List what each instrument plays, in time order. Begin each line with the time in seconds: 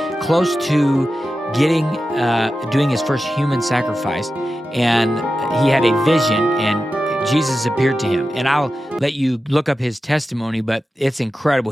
Already playing: harmonium D#3 D4 G4, flugelhorn D#5
0.09 nylon-string guitar G4, flugelhorn G5
0.26 flugelhorn F5
0.38 nylon-string guitar F4, flugelhorn D#5
0.53 flugelhorn D5
0.67 nylon-string guitar D#4, flugelhorn C5
0.82 flugelhorn A#4
0.95 harmonium F3 D#4 G#4, nylon-string guitar F4, flugelhorn G#4
1.09 flugelhorn A#4
1.23 nylon-string guitar G4, flugelhorn C5
1.37 flugelhorn D5
1.53 nylon-string guitar F4, flugelhorn D#5
1.67 flugelhorn C5
1.81 nylon-string guitar D#4, flugelhorn C5
1.96 flugelhorn A#4
2.09 nylon-string guitar F4, flugelhorn G#4, celesta G#5
2.24 flugelhorn A#4
2.38 nylon-string guitar F4, flugelhorn G#4
2.53 flugelhorn C5
2.66 nylon-string guitar D#4, flugelhorn D5
2.81 flugelhorn D#5
2.93 harmonium D#3 C4 A#4, nylon-string guitar D#4, flugelhorn C5, celesta F5
3.24 nylon-string guitar D#4
3.52 nylon-string guitar F4
3.79 nylon-string guitar D#4
4.07 nylon-string guitar G4, celesta A#5
4.35 nylon-string guitar F4
4.64 nylon-string guitar D#4
4.93 harmonium D#3 C4 G#4 A#4, nylon-string guitar F4, flugelhorn G#4
5.22 nylon-string guitar C4, flugelhorn A#4, celesta G#5
5.44 celesta C6
5.50 nylon-string guitar D#4
5.79 nylon-string guitar F4, flugelhorn C5, celesta A#5
5.98 celesta D6
6.07 nylon-string guitar D#4, flugelhorn D#5
6.17 celesta F6
6.37 nylon-string guitar F4
6.64 nylon-string guitar D#4, flugelhorn D#5
6.92 harmonium C4, nylon-string guitar G4, flugelhorn D5
7.20 nylon-string guitar G4
7.34 flugelhorn C5
7.49 nylon-string guitar A#4, flugelhorn A#4
7.76 flugelhorn G4, nylon-string guitar G4
8.05 nylon-string guitar F4
8.34 nylon-string guitar G4
8.62 nylon-string guitar F4
8.89 harmonium F3 G#3 D#4, nylon-string guitar F4, flugelhorn G#4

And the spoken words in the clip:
close to getting uh, doing his first human sacrifice. And he had a vision, and Jesus appeared to him. And I'll let you look up his testimony, but it's incredible.